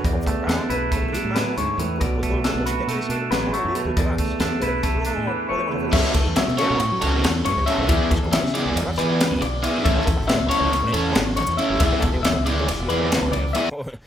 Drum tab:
CC |---------|---------|---------|x--------|
RD |---------|---------|---------|-xxxxxxxx|
HH |xxxxxxxxx|xxxxxxxxx|xxxxxx---|---------|
SD |--o--oo--|--o-o-o--|--o-o----|-ooo--o-o|
BD |oo--o----|oo-------|oo--o----|oo-------|

CC |---------|---------|---------|
RD |xxxxxxxxx|xxxxxxxxx|xxxxxxxxx|
HH |---------|---------|---------|
SD |--o---o--|--o-o-o--|--o-o-o--|
BD |oo-------|oo-------|oo-------|